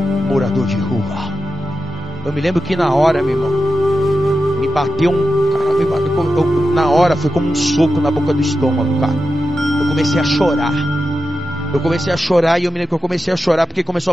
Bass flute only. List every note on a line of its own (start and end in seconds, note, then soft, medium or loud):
0.00 1.11 G3 medium
2.76 3.11 F4 medium
3.09 5.06 G4 medium
5.07 6.25 G4 medium
6.23 7.12 F4 medium
7.37 7.80 D4 medium
7.80 7.92 D#4 medium
7.92 8.61 D4 medium
8.60 9.20 C4 medium
9.18 11.37 D4 medium